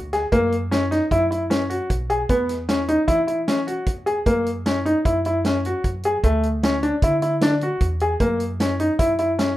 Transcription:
Already playing: D2
0.13 G#4, snare, closed hi-hat
0.32 F#2 A#3, kick, closed hi-hat
0.52 closed hi-hat
0.71 C#4, snare, closed hi-hat
0.91 D#4, snare, closed hi-hat
1.11 F#2 E4, kick, closed hi-hat
1.31 E4, closed hi-hat
1.50 C#4, snare, closed hi-hat
1.70 F#4, closed hi-hat
1.90 B1, kick, closed hi-hat
2.10 G#4, closed hi-hat
2.29 E2 B3, kick, closed hi-hat
2.49 snare, closed hi-hat
2.69 C#4, snare, closed hi-hat
2.88 D#4, closed hi-hat
3.08 E3 E4, kick, closed hi-hat
3.27 E4, closed hi-hat
3.48 C#4, snare, closed hi-hat
3.67 F#4, closed hi-hat
3.86 E2, kick, closed hi-hat
4.06 G#4, closed hi-hat
4.26 F#2 A#3, kick, closed hi-hat
4.46 closed hi-hat
4.66 C#4, snare, closed hi-hat
4.85 D#4, closed hi-hat
5.05 F#2 E4, kick, closed hi-hat
5.25 E4, closed hi-hat
5.45 C#4, snare, closed hi-hat
5.65 F#4, closed hi-hat
5.84 F#2, kick, closed hi-hat
6.03 G#4, closed hi-hat
6.24 D2 A3, kick, closed hi-hat
6.43 closed hi-hat
6.63 C#4, snare, closed hi-hat
6.83 D4, closed hi-hat
7.02 D3 E4, kick, closed hi-hat
7.22 E4, closed hi-hat
7.41 D4, snare, closed hi-hat
7.61 F#4, closed hi-hat
7.80 E2, kick, closed hi-hat
8.00 G#4, closed hi-hat
8.20 F#2 A#3, kick, closed hi-hat
8.40 closed hi-hat
8.60 C#4, snare, closed hi-hat
8.80 D#4, closed hi-hat
8.99 F#2 E4, kick, closed hi-hat
9.18 E4, closed hi-hat
9.39 C#4, snare, closed hi-hat

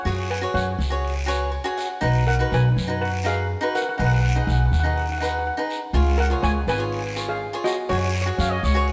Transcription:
Already playing: C#5 F#5
0.05 F#2 F#4 G#4 C#5, long guiro
0.30 B4 G#5
0.41 F#4 G#4 C#5
0.54 F#2 C#5 F#5, short guiro
0.79 C#2, short guiro
0.90 F#4 G#4 C#5
1.05 long guiro
1.26 F#4 G#4 B4 C#5
1.30 short guiro
1.52 C#5
1.64 F#4 G#4 C#5
1.77 F#5, short guiro
2.01 B1 D#4 F#4 B4, long guiro
2.27 A#4 F#5
2.39 D#4 F#4 B4
2.52 B1 B4 G#5, short guiro
2.76 F#2, short guiro
2.87 D#4 F#4 B4
3.01 B4 F#5, long guiro
3.24 D#4 F#4 G#4 B4 F5, short guiro
3.61 D#4 F#4 B4
3.75 A#4 F#5, short guiro
3.82 F#5
3.89 F#5
3.98 B1 D#4 G#4 B4 F#5, long guiro
4.05 F#5
4.13 F#5
4.21 F#5
4.29 F#5
4.35 D#4 G#4 B4 F#5
4.44 B1 F#5
4.49 F#5, short guiro
4.58 F#5
4.66 F#5
4.72 D#2 F#5, short guiro
4.80 D#4 F#5
4.84 G#4 B4 F#5
4.96 F#5, long guiro
5.03 F#5
5.12 F#5
5.19 D#4 G#4 B4 F#5, short guiro
5.25 F#5
5.31 F#5
5.39 F#5
5.47 F#5
5.57 D#4 G#4 B4
5.70 short guiro
5.93 C#2 F4 G#4 C#5, long guiro
6.18 A#4 F#5
6.30 F4 G#4 C#5
6.42 C#2 C#5 G#5, short guiro
6.67 G#1 B4 G#5, short guiro
6.78 F4 G#4 C#5
6.92 long guiro
7.16 F4 G#4 C#5, short guiro
7.28 G#4 F5
7.53 F4 G#4 C#5
7.64 F#4 D#5, short guiro
7.89 F#2 F#4 G#4 C#5, long guiro
7.98 C#5
8.05 C#5
8.14 C#5
8.22 C#5
8.26 F#4 G#4 C#5
8.38 F#2 C#5 F5, short guiro
8.45 C#5
8.50 C#5 D#5
8.63 C#2 C#5, short guiro
8.74 F#4 G#4 C#5
8.88 C#5, long guiro

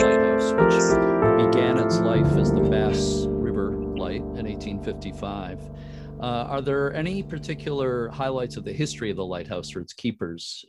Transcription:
Already playing: D2 A3 C4 F4 A4 A#4 C5 D5 E5
0.58 F3 G4 A#4
0.90 E4 G4
1.22 A2 F4 A4
1.91 F3
2.15 G1
2.24 D2
2.33 G3
2.42 A#3
2.51 D4
2.59 G4

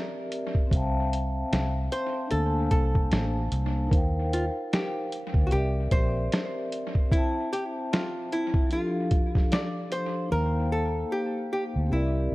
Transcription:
Already playing: C4 G4 A#4 D5 E5
0.32 closed hi-hat
0.55 kick
0.67 C4 C5
0.71 C2 E5 F5, kick, closed hi-hat
0.76 G5 A5
1.13 closed hi-hat
1.53 C2, snare, closed hi-hat
1.92 C5, closed hi-hat
2.27 A#3 D4
2.31 D2 A4 C5, closed hi-hat
2.37 G#5
2.43 A5
2.71 C2 A4, kick, closed hi-hat
2.95 kick
3.12 A1, snare, closed hi-hat
3.52 C2, closed hi-hat
3.87 D#4 A#4
3.91 D#2 C5 F5, kick, closed hi-hat
3.97 G5
4.33 F4, closed hi-hat
4.73 G4, snare, closed hi-hat
5.12 closed hi-hat
5.34 D2, kick
5.46 C4 F#4 G4
5.51 C2 G4 A#4 D5, closed hi-hat
5.57 E5
5.91 A#1 C5, kick, closed hi-hat
6.32 snare, closed hi-hat
6.72 closed hi-hat
6.95 kick
7.06 C4 C5
7.10 E4 E5, kick, closed hi-hat
7.15 G5 A5
7.53 G4, closed hi-hat
7.93 F4, snare, closed hi-hat
8.32 E4, closed hi-hat
8.54 kick
8.67 F3 D4
8.71 F4 G4 A4, closed hi-hat
8.77 F5
9.11 kick, closed hi-hat
9.35 kick, snare
9.52 D5, snare, closed hi-hat
9.92 C5, closed hi-hat
10.26 A#3 D#4
10.31 D#2 A#4 C5 F5
10.36 G5
10.72 A4
11.12 G4
11.53 G4
11.76 D2
11.86 C4 G4
11.91 C2 E4 A#4 D5
11.97 E5

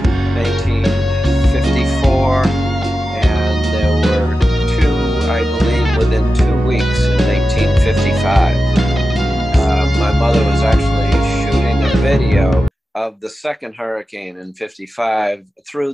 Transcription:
Already playing: C#3 G#3 C#4 F4
0.04 F#1 C#3 F#3 A#3 C#4 F4 F#4 C#5 F5 A#5 C#6, kick, crash
0.24 C#4
0.44 A#3 C#4 F4 G#4 A#4, closed hi-hat
0.64 F#1 C#4
0.84 A#3 C#4 F4 G#4 C#5, snare, closed hi-hat
1.05 F4
1.24 C#2 A#3 C#4 F4 F#4 C#5, closed hi-hat
1.44 A#3, kick, snare
1.64 F#3 A#3 C#4 F4 G#4 D#5, closed hi-hat
1.85 C#4
2.04 F#1 A#3 C#4 F4 F#4 F5, kick, closed hi-hat
2.25 C#4
2.44 A#3 C#4 F4 G#4, snare, closed hi-hat
2.65 F4
2.83 A#3 C#4 F4 F#4 F5, closed hi-hat
3.05 A#3
3.22 D#2 A#2 D#3 F#3 A#3 D#4 F#4 D#5 D#6, kick, closed hi-hat
3.45 D#4
3.62 F#3 A#3 D#4 F#4, closed hi-hat
3.83 D#2 D#4
4.03 F#3 D#4 F#4 B4, snare, closed hi-hat
4.22 F#4
4.42 A#1 F#3 A#3 D#4 F#4 A#4, kick, closed hi-hat
4.62 A#3
4.81 D#3 F#3 A#3 D#4 F#4, kick, closed hi-hat
5.02 D#4
5.20 D#2 F#3 A#3 D#4 F#4, closed hi-hat
5.42 D#4
5.60 C#2 F#3 A#3 D#4 F4, snare, closed hi-hat
5.81 F#4
6.00 A#1 F#3 A#3 D#4 F#4, closed hi-hat
6.21 A#3
6.39 B1 B2 G#3 B3 D#4 F#4 G#4 B5, kick, closed hi-hat
6.61 D#4
6.79 G#3 B3 D#4 F#4 B4, closed hi-hat
6.98 B1 D#4
7.17 D#3 G#3 B3 D#4 F#4 C#5, snare, closed hi-hat
7.39 F#4
7.56 F#1 G#3 B3 D#4 F4 C#5, closed hi-hat
7.77 G#3, kick
7.96 B2 G#3 B3 D#4 G#4, closed hi-hat
8.17 D#4 D#5
8.36 B1 G#3 B3 D#4 F4 F#4, kick, closed hi-hat
8.56 D#4
8.74 D#3 G#3 B3 D#4 F#4, snare, closed hi-hat
8.79 F5
8.95 F#4 D#5
9.15 G#3 B3 D#4 F#4 F5, closed hi-hat
9.36 G#3
9.54 C#2 G#2 C#3 G#3 C#4 F4 G#4 C#5 F5 C#6, kick, closed hi-hat
9.75 C#4
9.94 G#3 C#4 F4 G#4, closed hi-hat
10.13 C#2 C#4
10.33 F3 G#3 C#4 F4 G#4, snare, closed hi-hat
10.52 F4
10.72 G#1 G#3 C#4 F4 G#4, kick, closed hi-hat
10.93 G#3
11.12 C#3 G#3 C#4 F4 A#4, kick, closed hi-hat
11.33 C#4
11.52 C#2 G#3 C#4 F4 G#4, closed hi-hat
11.73 C#4
11.93 B1 F3 G#3 C#4 F4 G#4, snare
12.12 F4, high tom
12.32 B1 G#3 C#4 F4 A#4, mid tom
12.53 G#3, floor tom

